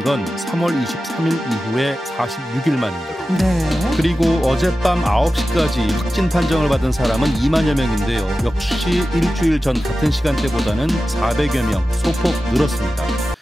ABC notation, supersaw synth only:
X:1
M:4/4
L:1/8
Q:"Swing 16ths" 1/4=144
K:Bb
V:1 name="Supersaw synth"
[G,GBfa]6 [G,GBfa]2 | [G,GBfa]4- [G,GBfa] [G,GBfb]2 [G,GBfa] | [B,Fcda]6 [B,Fcda]2 | [B,Fcda]4- [B,Fcda] [B,Fcdb]2 [G,GBfa] |
[G,GBfa]6 [G,GBfa]2 | [G,GBfa]4- [G,GBfa] z2 [G,GBfb] | [B,Fcda]6 [B,Fcda]2 | [B,Fcda]4- [B,Fcda] [B,Fcdb]2 [B,Fcda] |]